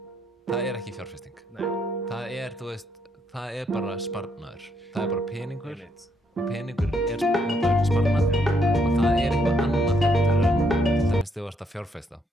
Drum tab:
SH |----------------|----------------|----------------|xxxxxxxxxxxxxxxx|
CL |----------------|----------------|----------------|-----x-----x----|
SD |----------------|----------------|----------------|----rr------r---|
BD |----------------|----------------|----------------|o---------o-----|

SH |xxxxxxxxxxxxxxxx|
CL |-x-----x-----x--|
SD |----rr---r--r---|
BD |o---------o-----|